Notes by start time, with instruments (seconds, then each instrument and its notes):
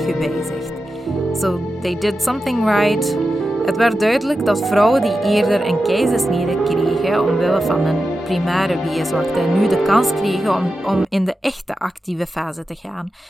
Already playing: upright piano C2 C3 D4 E4 A#4 E5, string section E3 C4 A#4
1.07 upright piano F2 C3, string section F3 A4
1.12 upright piano E4 G4
1.17 upright piano A4
2.76 upright piano D3 F4 A4
2.98 upright piano C4
3.17 upright piano E4
3.40 upright piano G4
3.60 upright piano A4
4.36 upright piano G#2 D#3 B3, string section B3
4.40 string section F#3 G#4, upright piano F#4 A#4
4.62 upright piano F#5
4.81 upright piano F5
5.02 upright piano D5
5.23 upright piano D#5
5.42 upright piano B4
5.61 upright piano A#4
5.84 upright piano G#4
6.01 upright piano C#2 C#3 B3 D#4 F4, string section D#3 C#4 F4
6.07 upright piano G4
6.28 upright piano F4
6.48 upright piano G4
6.58 upright piano G#4
6.75 upright piano G4
6.86 upright piano F4
7.09 upright piano G#4
7.28 upright piano B4
7.48 upright piano D#5
7.60 upright piano D#2 D#3
7.64 upright piano C4 D4, string section C4 D4 G4
7.69 upright piano F4 G4 D5
9.12 upright piano C5
9.34 upright piano A#4
9.56 upright piano G4
9.73 upright piano A4
9.92 upright piano G4
10.90 upright piano E2 E3, string section E3 D4
10.94 upright piano A#3 D4 G4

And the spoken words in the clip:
gewijzigd. So they did something right. Het werd duidelijk dat vrouwen die eerder een keizersnede kregen omwille van een primaire weeënzwakte nu de kans kregen om, om in de echte actieve fase te gaan.